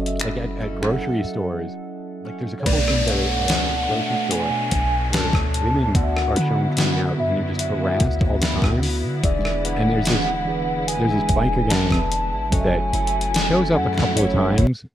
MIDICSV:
0, 0, Header, 1, 8, 480
1, 0, Start_track
1, 0, Tempo, 821918
1, 1554, Time_signature, 4, 2, 24, 8
1, 8568, End_track
2, 0, Start_track
2, 0, Title_t, "Soft synth lead"
2, 0, Program_c, 0, 80
2, 1517, Note_on_c, 0, 73, 69
2, 1558, Note_on_c, 0, 74, 90
2, 1567, Note_off_c, 0, 73, 0
2, 1797, Note_on_c, 0, 78, 99
2, 1806, Note_off_c, 0, 74, 0
2, 2517, Note_on_c, 0, 80, 122
2, 2526, Note_off_c, 0, 78, 0
2, 2995, Note_on_c, 0, 81, 112
2, 3004, Note_off_c, 0, 80, 0
2, 3477, Note_on_c, 0, 78, 111
2, 3486, Note_off_c, 0, 81, 0
2, 4196, Note_off_c, 0, 78, 0
2, 4200, Note_on_c, 0, 76, 90
2, 4282, Note_off_c, 0, 76, 0
2, 4438, Note_on_c, 0, 76, 97
2, 5132, Note_off_c, 0, 76, 0
2, 5395, Note_on_c, 0, 74, 88
2, 5633, Note_on_c, 0, 78, 106
2, 5641, Note_off_c, 0, 74, 0
2, 6351, Note_on_c, 0, 80, 116
2, 6360, Note_off_c, 0, 78, 0
2, 6831, Note_on_c, 0, 81, 116
2, 6840, Note_off_c, 0, 80, 0
2, 7312, Note_on_c, 0, 80, 118
2, 7321, Note_off_c, 0, 81, 0
2, 8032, Note_on_c, 0, 78, 95
2, 8041, Note_off_c, 0, 80, 0
2, 8274, Note_on_c, 0, 73, 89
2, 8283, Note_off_c, 0, 78, 0
2, 8568, Note_off_c, 0, 73, 0
2, 8568, End_track
3, 0, Start_track
3, 0, Title_t, "Steel-string acoustic guitar"
3, 0, Program_c, 1, 25
3, 0, Note_on_c, 1, 54, 79
3, 113, Note_on_c, 1, 64, 63
3, 349, Note_off_c, 1, 64, 0
3, 352, Note_on_c, 1, 61, 62
3, 356, Note_on_c, 1, 64, 60
3, 359, Note_on_c, 1, 69, 66
3, 588, Note_off_c, 1, 69, 0
3, 590, Note_on_c, 1, 69, 66
3, 1311, Note_off_c, 1, 61, 0
3, 1313, Note_on_c, 1, 61, 58
3, 1549, Note_off_c, 1, 61, 0
3, 1552, Note_on_c, 1, 59, 85
3, 1603, Note_off_c, 1, 64, 0
3, 1677, Note_off_c, 1, 54, 0
3, 1793, Note_on_c, 1, 62, 64
3, 1795, Note_off_c, 1, 69, 0
3, 1797, Note_on_c, 1, 69, 64
3, 1801, Note_on_c, 1, 73, 68
3, 2034, Note_off_c, 1, 69, 0
3, 2036, Note_on_c, 1, 69, 63
3, 2509, Note_off_c, 1, 73, 0
3, 2516, Note_on_c, 1, 73, 68
3, 2992, Note_off_c, 1, 62, 0
3, 2995, Note_off_c, 1, 73, 0
3, 2995, Note_on_c, 1, 62, 63
3, 2997, Note_off_c, 1, 69, 0
3, 2999, Note_on_c, 1, 69, 64
3, 3002, Note_on_c, 1, 73, 70
3, 3473, Note_on_c, 1, 50, 82
3, 3474, Note_off_c, 1, 69, 0
3, 3477, Note_on_c, 1, 66, 77
3, 3526, Note_off_c, 1, 73, 0
3, 3596, Note_off_c, 1, 59, 0
3, 3714, Note_on_c, 1, 59, 63
3, 3715, Note_off_c, 1, 66, 0
3, 3716, Note_off_c, 1, 62, 0
3, 3718, Note_on_c, 1, 64, 66
3, 3721, Note_on_c, 1, 66, 69
3, 3952, Note_off_c, 1, 64, 0
3, 3955, Note_on_c, 1, 64, 63
3, 4425, Note_off_c, 1, 66, 0
3, 4432, Note_on_c, 1, 66, 70
3, 4910, Note_off_c, 1, 59, 0
3, 4912, Note_on_c, 1, 59, 66
3, 4913, Note_off_c, 1, 64, 0
3, 4913, Note_off_c, 1, 66, 0
3, 4915, Note_on_c, 1, 64, 65
3, 4920, Note_on_c, 1, 66, 72
3, 5394, Note_off_c, 1, 66, 0
3, 5394, Note_on_c, 1, 52, 87
3, 5397, Note_on_c, 1, 68, 73
3, 5411, Note_off_c, 1, 50, 0
3, 5631, Note_off_c, 1, 59, 0
3, 5633, Note_off_c, 1, 68, 0
3, 5633, Note_on_c, 1, 59, 63
3, 5634, Note_off_c, 1, 64, 0
3, 5637, Note_on_c, 1, 62, 63
3, 5640, Note_on_c, 1, 68, 69
3, 5866, Note_off_c, 1, 62, 0
3, 5873, Note_on_c, 1, 62, 62
3, 6348, Note_off_c, 1, 68, 0
3, 6355, Note_on_c, 1, 68, 71
3, 6828, Note_off_c, 1, 59, 0
3, 6831, Note_off_c, 1, 62, 0
3, 6835, Note_off_c, 1, 68, 0
3, 6835, Note_on_c, 1, 59, 65
3, 6838, Note_on_c, 1, 62, 68
3, 7311, Note_off_c, 1, 52, 0
3, 7313, Note_on_c, 1, 54, 86
3, 7317, Note_on_c, 1, 73, 76
3, 7362, Note_off_c, 1, 59, 0
3, 7364, Note_off_c, 1, 62, 0
3, 7554, Note_on_c, 1, 64, 66
3, 7557, Note_on_c, 1, 69, 64
3, 7558, Note_off_c, 1, 73, 0
3, 7560, Note_on_c, 1, 73, 74
3, 7791, Note_off_c, 1, 69, 0
3, 7794, Note_on_c, 1, 69, 68
3, 8271, Note_off_c, 1, 73, 0
3, 8273, Note_on_c, 1, 73, 71
3, 8568, Note_off_c, 1, 54, 0
3, 8568, Note_off_c, 1, 64, 0
3, 8568, Note_off_c, 1, 69, 0
3, 8568, Note_off_c, 1, 73, 0
3, 8568, End_track
4, 0, Start_track
4, 0, Title_t, "Synth keys"
4, 0, Program_c, 2, 88
4, 0, Control_c, 2, 64, 127
4, 0, Note_on_c, 2, 54, 79
4, 0, Note_on_c, 2, 61, 78
4, 0, Note_on_c, 2, 69, 74
4, 0, Note_on_c, 2, 76, 93
4, 6, Note_on_c, 2, 75, 70
4, 44, Note_off_c, 2, 76, 0
4, 44, Note_on_c, 2, 76, 88
4, 394, Note_off_c, 2, 54, 0
4, 397, Note_off_c, 2, 61, 0
4, 401, Note_off_c, 2, 69, 0
4, 424, Note_off_c, 2, 76, 0
4, 464, Note_on_c, 2, 54, 83
4, 472, Note_on_c, 2, 61, 74
4, 479, Note_on_c, 2, 69, 69
4, 486, Note_on_c, 2, 78, 90
4, 1279, Note_off_c, 2, 54, 0
4, 1283, Note_off_c, 2, 61, 0
4, 1286, Note_off_c, 2, 69, 0
4, 1290, Note_off_c, 2, 78, 0
4, 1543, Note_on_c, 2, 47, 74
4, 1551, Note_on_c, 2, 57, 69
4, 1558, Note_on_c, 2, 62, 65
4, 1561, Control_c, 2, 64, 0
4, 1562, Note_off_c, 2, 75, 0
4, 1566, Note_on_c, 2, 74, 78
4, 1662, Control_c, 2, 64, 127
4, 2156, Note_off_c, 2, 47, 0
4, 2160, Note_off_c, 2, 57, 0
4, 2164, Note_off_c, 2, 62, 0
4, 2167, Note_off_c, 2, 74, 0
4, 2264, Note_on_c, 2, 47, 72
4, 2272, Note_on_c, 2, 57, 65
4, 2279, Note_on_c, 2, 62, 68
4, 2286, Note_on_c, 2, 76, 81
4, 2573, Note_off_c, 2, 47, 0
4, 2576, Note_off_c, 2, 57, 0
4, 2580, Note_off_c, 2, 62, 0
4, 2584, Note_off_c, 2, 76, 0
4, 2624, Note_on_c, 2, 47, 76
4, 2632, Note_on_c, 2, 57, 71
4, 2639, Note_on_c, 2, 62, 72
4, 2647, Note_on_c, 2, 76, 82
4, 3338, Note_off_c, 2, 47, 0
4, 3342, Note_off_c, 2, 57, 0
4, 3345, Note_off_c, 2, 62, 0
4, 3349, Note_off_c, 2, 76, 0
4, 3462, Note_on_c, 2, 50, 74
4, 3470, Note_on_c, 2, 59, 67
4, 3477, Note_on_c, 2, 66, 65
4, 3480, Control_c, 2, 64, 0
4, 3484, Note_on_c, 2, 74, 63
4, 3517, Note_off_c, 2, 74, 0
4, 3523, Note_on_c, 2, 76, 80
4, 3577, Control_c, 2, 64, 127
4, 4075, Note_off_c, 2, 50, 0
4, 4079, Note_off_c, 2, 59, 0
4, 4083, Note_off_c, 2, 66, 0
4, 4106, Note_off_c, 2, 76, 0
4, 4181, Note_on_c, 2, 50, 76
4, 4189, Note_on_c, 2, 59, 68
4, 4196, Note_on_c, 2, 66, 67
4, 4204, Note_on_c, 2, 76, 81
4, 4491, Note_off_c, 2, 50, 0
4, 4495, Note_off_c, 2, 59, 0
4, 4499, Note_off_c, 2, 66, 0
4, 4503, Note_off_c, 2, 76, 0
4, 4542, Note_on_c, 2, 50, 79
4, 4549, Note_on_c, 2, 59, 72
4, 4557, Note_on_c, 2, 66, 74
4, 4564, Note_on_c, 2, 77, 69
4, 4597, Note_off_c, 2, 77, 0
4, 4602, Note_on_c, 2, 78, 87
4, 5257, Note_off_c, 2, 50, 0
4, 5260, Note_off_c, 2, 59, 0
4, 5264, Note_off_c, 2, 66, 0
4, 5287, Note_off_c, 2, 78, 0
4, 5381, Note_on_c, 2, 52, 73
4, 5389, Note_on_c, 2, 62, 67
4, 5396, Note_on_c, 2, 68, 66
4, 5401, Control_c, 2, 64, 0
4, 5404, Note_on_c, 2, 76, 85
4, 5522, Control_c, 2, 64, 127
4, 5995, Note_off_c, 2, 52, 0
4, 5999, Note_off_c, 2, 62, 0
4, 6002, Note_off_c, 2, 68, 0
4, 6006, Note_off_c, 2, 76, 0
4, 6102, Note_on_c, 2, 52, 75
4, 6109, Note_on_c, 2, 62, 67
4, 6117, Note_on_c, 2, 68, 67
4, 6124, Note_on_c, 2, 71, 82
4, 6411, Note_off_c, 2, 52, 0
4, 6415, Note_off_c, 2, 62, 0
4, 6419, Note_off_c, 2, 68, 0
4, 6423, Note_off_c, 2, 71, 0
4, 6461, Note_on_c, 2, 52, 77
4, 6469, Note_on_c, 2, 62, 72
4, 6476, Note_on_c, 2, 56, 71
4, 6484, Note_on_c, 2, 76, 86
4, 7176, Note_off_c, 2, 52, 0
4, 7180, Note_off_c, 2, 62, 0
4, 7183, Note_off_c, 2, 56, 0
4, 7187, Note_off_c, 2, 76, 0
4, 7299, Note_on_c, 2, 54, 71
4, 7307, Note_on_c, 2, 61, 65
4, 7314, Note_on_c, 2, 69, 65
4, 7321, Control_c, 2, 64, 0
4, 7322, Note_on_c, 2, 75, 65
4, 7356, Note_off_c, 2, 75, 0
4, 7360, Note_on_c, 2, 76, 78
4, 7416, Control_c, 2, 64, 127
4, 7914, Note_off_c, 2, 54, 0
4, 7918, Note_off_c, 2, 61, 0
4, 7922, Note_off_c, 2, 69, 0
4, 7945, Note_off_c, 2, 76, 0
4, 8021, Note_on_c, 2, 54, 75
4, 8029, Note_on_c, 2, 61, 68
4, 8035, Note_on_c, 2, 69, 67
4, 8043, Note_on_c, 2, 78, 82
4, 8331, Note_off_c, 2, 54, 0
4, 8335, Note_off_c, 2, 61, 0
4, 8338, Note_off_c, 2, 69, 0
4, 8342, Note_off_c, 2, 78, 0
4, 8380, Note_on_c, 2, 54, 77
4, 8387, Note_on_c, 2, 61, 74
4, 8394, Note_on_c, 2, 69, 70
4, 8401, Note_on_c, 2, 76, 83
4, 8568, Note_off_c, 2, 54, 0
4, 8568, Note_off_c, 2, 61, 0
4, 8568, Note_off_c, 2, 69, 0
4, 8568, Note_off_c, 2, 76, 0
4, 8568, End_track
5, 0, Start_track
5, 0, Title_t, "String section"
5, 0, Program_c, 3, 48
5, 1554, Note_on_c, 3, 57, 74
5, 1554, Note_on_c, 3, 59, 75
5, 1555, Note_on_c, 3, 47, 73
5, 1555, Note_on_c, 3, 62, 86
5, 3455, Note_off_c, 3, 47, 0
5, 3455, Note_off_c, 3, 57, 0
5, 3455, Note_off_c, 3, 62, 0
5, 3475, Note_on_c, 3, 50, 82
5, 3475, Note_on_c, 3, 54, 76
5, 3475, Note_on_c, 3, 64, 84
5, 5375, Note_off_c, 3, 54, 0
5, 5396, Note_on_c, 3, 56, 75
5, 7291, Note_off_c, 3, 50, 0
5, 7291, Note_off_c, 3, 59, 0
5, 7291, Note_off_c, 3, 64, 0
5, 7296, Note_off_c, 3, 56, 0
5, 7313, Note_on_c, 3, 49, 80
5, 7313, Note_on_c, 3, 54, 77
5, 7313, Note_on_c, 3, 57, 75
5, 7314, Note_on_c, 3, 64, 85
5, 8568, Note_off_c, 3, 49, 0
5, 8568, Note_off_c, 3, 54, 0
5, 8568, Note_off_c, 3, 57, 0
5, 8568, Note_off_c, 3, 64, 0
5, 8568, End_track
6, 0, Start_track
6, 0, Title_t, "808-style bass"
6, 0, Program_c, 4, 38
6, 0, Note_on_c, 4, 30, 100
6, 594, Note_off_c, 4, 30, 0
6, 1556, Note_on_c, 4, 35, 98
6, 2034, Note_on_c, 4, 37, 101
6, 2043, Note_off_c, 4, 35, 0
6, 2262, Note_off_c, 4, 37, 0
6, 2757, Note_on_c, 4, 35, 103
6, 2996, Note_on_c, 4, 37, 100
6, 3005, Note_off_c, 4, 35, 0
6, 3109, Note_off_c, 4, 37, 0
6, 3114, Note_on_c, 4, 38, 104
6, 3460, Note_off_c, 4, 38, 0
6, 3475, Note_on_c, 4, 38, 109
6, 3705, Note_off_c, 4, 38, 0
6, 3718, Note_on_c, 4, 50, 106
6, 4196, Note_on_c, 4, 42, 94
6, 4205, Note_off_c, 4, 50, 0
6, 4652, Note_off_c, 4, 42, 0
6, 4675, Note_on_c, 4, 38, 104
6, 4790, Note_off_c, 4, 38, 0
6, 4795, Note_on_c, 4, 38, 94
6, 5025, Note_off_c, 4, 38, 0
6, 5035, Note_on_c, 4, 38, 105
6, 5275, Note_on_c, 4, 50, 93
6, 5284, Note_off_c, 4, 38, 0
6, 5388, Note_off_c, 4, 50, 0
6, 5395, Note_on_c, 4, 28, 100
6, 5994, Note_on_c, 4, 26, 92
6, 6003, Note_off_c, 4, 28, 0
6, 6297, Note_on_c, 4, 28, 100
6, 6305, Note_off_c, 4, 26, 0
6, 6580, Note_off_c, 4, 28, 0
6, 6596, Note_on_c, 4, 28, 108
6, 6833, Note_on_c, 4, 32, 98
6, 6842, Note_off_c, 4, 28, 0
6, 6948, Note_off_c, 4, 32, 0
6, 6954, Note_on_c, 4, 28, 106
6, 7193, Note_on_c, 4, 32, 95
6, 7202, Note_off_c, 4, 28, 0
6, 7308, Note_off_c, 4, 32, 0
6, 7314, Note_on_c, 4, 30, 110
6, 7544, Note_off_c, 4, 30, 0
6, 7553, Note_on_c, 4, 30, 103
6, 8035, Note_on_c, 4, 42, 89
6, 8044, Note_off_c, 4, 30, 0
6, 8275, Note_on_c, 4, 30, 100
6, 8284, Note_off_c, 4, 42, 0
6, 8502, Note_off_c, 4, 30, 0
6, 8516, Note_on_c, 4, 30, 96
6, 8568, Note_off_c, 4, 30, 0
6, 8568, End_track
7, 0, Start_track
7, 0, Title_t, "Downlifter"
7, 0, Program_c, 5, 103
7, 1553, Note_on_c, 5, 60, 85
7, 5394, Note_off_c, 5, 60, 0
7, 8568, End_track
8, 0, Start_track
8, 0, Title_t, "Drums"
8, 36, Note_on_c, 9, 42, 46
8, 95, Note_off_c, 9, 42, 0
8, 114, Note_on_c, 9, 42, 71
8, 124, Note_on_c, 9, 26, 113
8, 173, Note_off_c, 9, 42, 0
8, 182, Note_off_c, 9, 26, 0
8, 483, Note_on_c, 9, 26, 64
8, 542, Note_off_c, 9, 26, 0
8, 1554, Note_on_c, 9, 36, 116
8, 1555, Note_on_c, 9, 42, 70
8, 1555, Note_on_c, 9, 49, 100
8, 1613, Note_off_c, 9, 36, 0
8, 1613, Note_off_c, 9, 42, 0
8, 1613, Note_off_c, 9, 49, 0
8, 1681, Note_on_c, 9, 37, 64
8, 1740, Note_off_c, 9, 37, 0
8, 1796, Note_on_c, 9, 42, 56
8, 1855, Note_off_c, 9, 42, 0
8, 2033, Note_on_c, 9, 42, 73
8, 2043, Note_on_c, 9, 38, 118
8, 2092, Note_off_c, 9, 42, 0
8, 2101, Note_off_c, 9, 38, 0
8, 2516, Note_on_c, 9, 42, 74
8, 2575, Note_off_c, 9, 42, 0
8, 2753, Note_on_c, 9, 42, 66
8, 2756, Note_on_c, 9, 36, 94
8, 2811, Note_off_c, 9, 42, 0
8, 2815, Note_off_c, 9, 36, 0
8, 2997, Note_on_c, 9, 42, 77
8, 3003, Note_on_c, 9, 38, 114
8, 3055, Note_off_c, 9, 42, 0
8, 3061, Note_off_c, 9, 38, 0
8, 3114, Note_on_c, 9, 36, 97
8, 3124, Note_on_c, 9, 37, 93
8, 3173, Note_off_c, 9, 36, 0
8, 3182, Note_off_c, 9, 37, 0
8, 3237, Note_on_c, 9, 42, 66
8, 3295, Note_off_c, 9, 42, 0
8, 3474, Note_on_c, 9, 36, 121
8, 3475, Note_on_c, 9, 42, 73
8, 3533, Note_off_c, 9, 36, 0
8, 3534, Note_off_c, 9, 42, 0
8, 3601, Note_on_c, 9, 37, 65
8, 3659, Note_off_c, 9, 37, 0
8, 3715, Note_on_c, 9, 42, 59
8, 3774, Note_off_c, 9, 42, 0
8, 3953, Note_on_c, 9, 42, 69
8, 3962, Note_on_c, 9, 38, 126
8, 4011, Note_off_c, 9, 42, 0
8, 4021, Note_off_c, 9, 38, 0
8, 4433, Note_on_c, 9, 42, 76
8, 4492, Note_off_c, 9, 42, 0
8, 4672, Note_on_c, 9, 42, 62
8, 4675, Note_on_c, 9, 36, 95
8, 4730, Note_off_c, 9, 42, 0
8, 4734, Note_off_c, 9, 36, 0
8, 4795, Note_on_c, 9, 36, 91
8, 4853, Note_off_c, 9, 36, 0
8, 4915, Note_on_c, 9, 42, 79
8, 4921, Note_on_c, 9, 38, 116
8, 4974, Note_off_c, 9, 42, 0
8, 4980, Note_off_c, 9, 38, 0
8, 5034, Note_on_c, 9, 36, 88
8, 5045, Note_on_c, 9, 37, 95
8, 5092, Note_off_c, 9, 36, 0
8, 5103, Note_off_c, 9, 37, 0
8, 5157, Note_on_c, 9, 46, 75
8, 5215, Note_off_c, 9, 46, 0
8, 5394, Note_on_c, 9, 36, 122
8, 5394, Note_on_c, 9, 42, 72
8, 5452, Note_off_c, 9, 36, 0
8, 5452, Note_off_c, 9, 42, 0
8, 5520, Note_on_c, 9, 37, 61
8, 5578, Note_off_c, 9, 37, 0
8, 5635, Note_on_c, 9, 42, 59
8, 5693, Note_off_c, 9, 42, 0
8, 5872, Note_on_c, 9, 42, 72
8, 5881, Note_on_c, 9, 38, 125
8, 5930, Note_off_c, 9, 42, 0
8, 5940, Note_off_c, 9, 38, 0
8, 6355, Note_on_c, 9, 42, 73
8, 6413, Note_off_c, 9, 42, 0
8, 6592, Note_on_c, 9, 42, 62
8, 6595, Note_on_c, 9, 36, 92
8, 6650, Note_off_c, 9, 42, 0
8, 6654, Note_off_c, 9, 36, 0
8, 6835, Note_on_c, 9, 42, 82
8, 6841, Note_on_c, 9, 38, 112
8, 6894, Note_off_c, 9, 42, 0
8, 6900, Note_off_c, 9, 38, 0
8, 6953, Note_on_c, 9, 36, 92
8, 6963, Note_on_c, 9, 37, 94
8, 7012, Note_off_c, 9, 36, 0
8, 7021, Note_off_c, 9, 37, 0
8, 7076, Note_on_c, 9, 42, 66
8, 7134, Note_off_c, 9, 42, 0
8, 7313, Note_on_c, 9, 36, 118
8, 7315, Note_on_c, 9, 42, 75
8, 7372, Note_off_c, 9, 36, 0
8, 7373, Note_off_c, 9, 42, 0
8, 7554, Note_on_c, 9, 42, 52
8, 7612, Note_off_c, 9, 42, 0
8, 7635, Note_on_c, 9, 42, 50
8, 7693, Note_off_c, 9, 42, 0
8, 7716, Note_on_c, 9, 42, 50
8, 7774, Note_off_c, 9, 42, 0
8, 7793, Note_on_c, 9, 42, 71
8, 7802, Note_on_c, 9, 38, 120
8, 7851, Note_off_c, 9, 42, 0
8, 7861, Note_off_c, 9, 38, 0
8, 8162, Note_on_c, 9, 38, 64
8, 8220, Note_off_c, 9, 38, 0
8, 8274, Note_on_c, 9, 42, 80
8, 8332, Note_off_c, 9, 42, 0
8, 8514, Note_on_c, 9, 42, 38
8, 8515, Note_on_c, 9, 36, 88
8, 8568, Note_off_c, 9, 36, 0
8, 8568, Note_off_c, 9, 42, 0
8, 8568, End_track
0, 0, End_of_file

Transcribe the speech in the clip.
like at, at grocery stores like there's a couple of scenes at a, at a grocery store where women are shown coming out and they're just harassed all the time. And there's this there's this biker gang that shows up a couple of times.